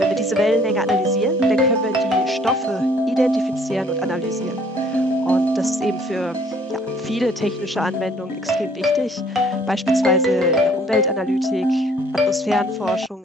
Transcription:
Already playing: D4 E5
0.00 D4 D5 E5
0.16 D4 B4
0.34 D5
0.51 B4 D5
0.69 G3 B4
0.87 B4 F#5
1.05 G3 B4 D5
1.22 B4
1.39 C4 E5
1.58 C4 C5 A5
1.75 A5
1.93 G4 E5
2.10 G4 E5 F#5
2.28 G4 E5
2.45 G5
2.62 E5 G5
2.80 C4
2.98 E5
3.16 C4 E5 G5
3.35 E5
3.52 D3
3.70 D3 B4
3.88 B4
4.05 A3
4.22 A3 A4
4.40 F#3 A3
4.58 G5
4.75 C4 E5 G5
4.93 C4 E5
5.11 E5
5.28 C4 E5 G5
5.47 E5
5.63 A3
5.81 A3 F#5
5.99 F#5
6.16 E4
6.34 E4 E5
6.51 E4 C5
6.70 A4
6.87 D3 F#4 A4
7.04 D3 F#4
7.22 F#4
7.41 D3 F#4 A4
7.59 F#4
7.75 G3
7.94 E5
8.30 D4
8.46 D5 E5
8.64 D4
8.81 D5
8.99 D5
9.17 G3
9.36 B4 F#5
9.52 G3 D5
9.86 C4 E5
10.03 C5 A5
10.24 B4
10.38 G4 C5
10.53 D5 E5 G5
10.73 G4
10.93 C5 G5
11.09 G5
11.27 C4
11.44 E5
11.63 C4 G5
11.98 D3
12.15 B4 D5
12.50 A3 F#5
12.68 A4
12.85 A3 E5
13.03 G5

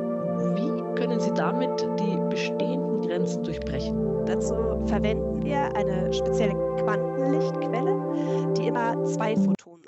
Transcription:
Already playing: F3 G3 A#3 G4 D5
0.46 A4
2.60 D4
3.45 C2
3.55 A3
3.62 E3
3.88 G4
3.98 C5
7.22 D4
9.37 G3

